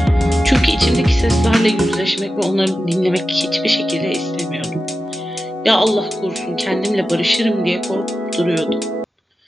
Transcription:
0.00 3.52 F#3 medium
0.00 2.00 G#3 medium
0.00 2.00 C#4 medium
0.00 7.08 C#4 medium
0.00 1.51 F5 medium
0.00 2.00 G#5 medium
0.00 3.50 G#5 medium
0.07 0.42 D#2 loud
0.07 0.78 F#3 medium
0.07 0.78 A#3 medium
0.07 0.78 C#4 medium
0.07 0.78 F4 medium
0.07 0.78 G#4 medium
0.07 kick loud
0.21 closed hi-hat medium
0.21 high conga medium
0.32 open hi-hat loud
0.46 0.78 A#1 loud
0.46 closed hi-hat medium
0.56 kick loud
0.56 snare loud
0.56 high conga medium
0.70 closed hi-hat medium
0.81 0.92 D#2 loud
0.81 1.28 F#3 loud
0.81 1.28 A#3 medium
0.81 1.28 C#4 medium
0.81 1.28 F4 medium
0.81 1.28 G#4 loud
0.81 open hi-hat medium
0.95 closed hi-hat medium
0.95 high conga medium
1.05 kick loud
1.05 snare soft
1.19 1.52 D#2 loud
1.19 closed hi-hat soft
1.29 1.77 F#3 medium
1.29 1.77 A#3 medium
1.29 1.77 C#4 medium
1.29 1.77 F4 medium
1.29 1.77 G#4 loud
1.29 open hi-hat loud
1.29 high conga medium
1.29 low conga medium
1.44 closed hi-hat medium
1.54 snare loud
1.68 closed hi-hat soft
1.79 2.01 F#3 medium
1.79 2.01 A#3 medium
1.79 2.01 C#4 medium
1.79 2.01 F4 medium
1.79 2.01 G#4 medium
1.79 cross-stick medium
1.79 open hi-hat medium
1.79 high conga medium
1.93 cross-stick medium
1.93 closed hi-hat medium
2.04 2.75 E3 medium
2.04 5.69 E3 medium
2.04 2.75 B3 medium
2.04 5.69 C#4 medium
2.04 2.75 D#4 medium
2.04 9.04 F#4 medium
2.04 2.75 F#4 medium
2.04 9.04 B4 medium
2.04 5.69 D#5 medium
2.11 6.68 E3 medium
2.18 6.48 B4 medium
2.18 closed hi-hat soft
2.42 closed hi-hat medium
2.67 5.73 D#5 medium
2.67 closed hi-hat soft
2.77 3.98 E3 medium
2.77 3.98 G#3 medium
2.77 3.98 B3 medium
2.77 3.98 D#4 medium
2.77 3.98 F#4 loud
2.92 closed hi-hat medium
3.15 9.04 F#5 medium
3.15 closed hi-hat soft
3.41 closed hi-hat medium
3.90 closed hi-hat medium
4.00 4.72 E3 medium
4.00 4.72 G#3 medium
4.00 4.72 B3 medium
4.00 4.72 D#4 medium
4.00 4.72 F#4 medium
4.14 closed hi-hat soft
4.39 closed hi-hat medium
4.64 closed hi-hat soft
4.74 5.71 E3 medium
4.74 5.71 G#3 medium
4.74 5.72 B3 medium
4.74 5.72 D#4 medium
4.74 5.72 F#4 loud
4.88 closed hi-hat medium
5.13 closed hi-hat soft
5.37 closed hi-hat medium
5.73 9.04 A3 medium
5.73 9.04 B3 medium
5.73 9.04 G#4 medium
5.73 9.04 E5 medium
5.87 closed hi-hat medium
5.92 9.04 A3 medium
5.97 6.69 A3 medium
5.97 6.69 C#4 medium
5.97 6.69 E4 medium
5.97 6.69 G#4 medium
5.97 6.69 B4 medium
6.11 closed hi-hat soft
6.29 9.04 E5 medium
6.36 closed hi-hat medium
6.60 closed hi-hat soft
6.71 7.91 A3 medium
6.71 7.91 C#4 medium
6.71 7.92 E4 medium
6.71 7.92 G#4 medium
6.71 7.92 B4 loud
6.85 closed hi-hat medium
7.10 closed hi-hat soft
7.34 closed hi-hat medium
7.83 closed hi-hat medium
7.94 8.65 A3 medium
7.94 8.65 C#4 medium
7.94 8.65 E4 medium
7.94 8.65 G#4 medium
7.94 8.65 B4 medium
8.08 closed hi-hat soft
8.33 closed hi-hat medium
8.57 closed hi-hat soft
8.68 9.04 A3 medium
8.68 9.04 C#4 medium
8.68 9.04 E4 medium
8.68 9.04 G#4 medium
8.68 9.04 B4 loud
8.82 closed hi-hat medium

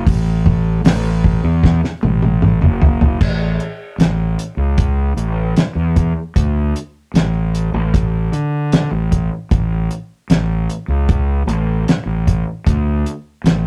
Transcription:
0.06 0.81 A1 loud
0.06 kick loud
0.06 open hi-hat medium
0.46 kick medium
0.84 1.39 A1 medium
0.84 snare loud
0.84 open hi-hat medium
1.24 kick medium
1.44 1.80 E2 loud
1.64 kick medium
1.64 snare medium
1.84 snare medium
2.03 2.58 A1 medium
2.03 high tom medium
2.22 high tom medium
2.42 mid tom medium
2.61 3.16 F#1 medium
2.61 mid tom medium
2.82 floor tom medium
3.01 floor tom medium
3.21 3.57 A1 medium
3.21 kick loud
3.21 crash medium
3.60 closed hi-hat medium
3.98 4.35 A1 medium
3.98 snare loud
3.98 closed hi-hat medium
4.39 closed hi-hat medium
4.57 5.13 C#2 medium
4.78 kick loud
4.78 closed hi-hat medium
5.17 5.53 A1 medium
5.17 closed hi-hat medium
5.57 snare loud
5.57 closed hi-hat medium
5.75 6.12 E2 medium
5.96 kick medium
5.96 closed hi-hat medium
6.36 6.72 D2 medium
6.36 kick medium
6.36 closed hi-hat medium
6.76 closed hi-hat medium
7.14 7.69 A1 medium
7.14 snare loud
7.14 closed hi-hat medium
7.55 closed hi-hat medium
7.74 8.29 A1 medium
7.94 kick loud
7.94 closed hi-hat medium
8.32 8.88 D3 medium
8.32 closed hi-hat medium
8.72 snare loud
8.72 closed hi-hat medium
8.91 9.28 A1 medium
9.12 kick medium
9.12 closed hi-hat medium
9.51 9.87 A1 medium
9.51 kick loud
9.51 closed hi-hat medium
9.91 closed hi-hat medium
10.30 10.66 A1 medium
10.30 snare loud
10.30 closed hi-hat medium
10.70 closed hi-hat medium
10.88 11.44 C#2 medium
11.09 kick loud
11.09 closed hi-hat medium
11.47 11.84 A1 medium
11.47 closed hi-hat medium
11.88 snare loud
11.88 closed hi-hat medium
12.06 12.43 A1 medium
12.27 kick medium
12.27 closed hi-hat medium
12.67 13.03 D2 medium
12.67 kick loud
12.67 closed hi-hat medium
13.06 closed hi-hat medium
13.44 13.67 A1 medium
13.44 snare loud
13.44 closed hi-hat medium

